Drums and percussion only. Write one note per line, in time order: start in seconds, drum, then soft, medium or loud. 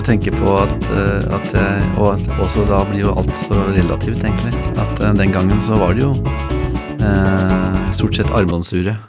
0.07 closed hi-hat medium
0.07 high conga soft
0.07 shekere medium
0.21 snare soft
0.21 closed hi-hat soft
0.21 high conga medium
0.21 shekere medium
0.32 open hi-hat medium
0.32 low conga medium
0.32 shekere soft
0.45 snare soft
0.45 closed hi-hat soft
0.45 shekere medium
0.56 closed hi-hat medium
0.56 high conga soft
0.56 shekere medium
0.69 kick medium
0.69 closed hi-hat soft
0.81 snare medium
0.81 closed hi-hat medium
0.81 shekere medium
0.95 closed hi-hat soft
0.95 shekere soft
1.06 closed hi-hat medium
1.06 high conga medium
1.06 shekere medium
1.20 snare medium
1.31 closed hi-hat medium
1.31 high conga medium
1.31 low conga medium
1.31 shekere soft
1.44 snare medium
1.44 closed hi-hat soft
1.44 shekere medium
1.55 kick medium
1.55 closed hi-hat medium
1.55 shekere medium
1.69 high conga soft
1.80 kick medium
1.80 snare medium
1.80 closed hi-hat soft
1.80 high conga medium
1.93 kick medium
1.93 snare soft
1.93 shekere soft
2.04 closed hi-hat medium
2.04 high conga soft
2.04 shekere medium
2.17 high conga medium
2.17 shekere medium
2.28 open hi-hat medium
2.28 low conga medium
2.28 shekere soft
2.43 closed hi-hat soft
2.43 shekere medium
2.54 closed hi-hat medium
2.54 shekere medium
2.67 kick medium
2.67 closed hi-hat soft
2.78 kick medium
2.78 snare medium
2.78 closed hi-hat soft
2.78 shekere medium
2.92 closed hi-hat soft
2.92 shekere soft
3.03 snare soft
3.03 closed hi-hat medium
3.03 high conga medium
3.03 shekere medium
3.17 snare medium
3.28 closed hi-hat soft
3.28 high conga loud
3.28 low conga medium
3.28 shekere soft
3.42 snare medium
3.42 shekere medium
3.53 kick medium
3.53 closed hi-hat medium
3.53 shekere medium
3.67 high conga soft
3.77 kick medium
3.77 snare medium
3.77 closed hi-hat medium
3.77 high conga medium
3.90 kick medium
3.90 closed hi-hat soft
3.90 shekere soft
4.02 snare soft
4.02 closed hi-hat medium
4.02 high conga soft
4.02 shekere medium
4.15 snare soft
4.15 closed hi-hat soft
4.15 high conga medium
4.15 shekere medium
4.27 open hi-hat medium
4.27 low conga medium
4.27 shekere soft
4.40 closed hi-hat soft
4.40 shekere medium
4.51 closed hi-hat medium
4.51 high conga soft
4.51 shekere medium
4.65 kick medium
4.65 closed hi-hat soft
4.76 snare medium
4.76 closed hi-hat medium
4.76 shekere medium
4.89 closed hi-hat soft
4.89 shekere soft
5.00 snare soft
5.00 closed hi-hat medium
5.00 high conga medium
5.00 shekere medium
5.15 snare medium
5.25 closed hi-hat medium
5.25 high conga loud
5.25 low conga medium
5.25 shekere soft
5.39 snare medium
5.39 closed hi-hat soft
5.39 shekere medium
5.50 kick medium
5.50 closed hi-hat medium
5.50 shekere medium
5.65 high conga soft
5.75 kick medium
5.75 snare medium
5.75 closed hi-hat soft
5.75 high conga loud
5.89 kick medium
5.89 snare soft
5.89 shekere soft
6.00 closed hi-hat medium
6.00 high conga soft
6.00 shekere medium
6.14 high conga medium
6.14 shekere medium
6.25 open hi-hat medium
6.25 low conga medium
6.25 shekere soft
6.39 closed hi-hat soft
6.39 shekere medium
6.50 closed hi-hat medium
6.50 high conga soft
6.50 shekere medium
6.63 kick medium
6.63 closed hi-hat soft
6.75 snare medium
6.75 closed hi-hat medium
6.75 shekere medium
6.89 closed hi-hat soft
6.89 shekere soft
6.99 closed hi-hat medium
6.99 high conga medium
6.99 shekere medium
7.14 snare medium
7.24 closed hi-hat soft
7.24 high conga loud
7.24 low conga medium
7.24 shekere soft
7.38 snare medium
7.38 shekere medium
7.49 kick medium
7.49 closed hi-hat medium
7.49 shekere medium
7.63 high conga soft
7.63 low conga medium
7.74 kick medium
7.74 snare medium
7.74 closed hi-hat soft
7.74 high conga medium
7.88 kick medium
7.88 closed hi-hat soft
7.88 shekere soft
7.99 closed hi-hat medium
7.99 high conga soft
7.99 shekere medium
8.12 snare soft
8.12 closed hi-hat soft
8.12 high conga medium
8.12 shekere medium
8.24 open hi-hat medium
8.24 low conga medium
8.24 shekere soft
8.37 closed hi-hat soft
8.37 shekere medium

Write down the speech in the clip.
å tenke på at, eh, at jeg, Og at også da blir jo alt så relativt, egentlig. At eh, den gangen så var det jo eh, stort sett armbåndsuret.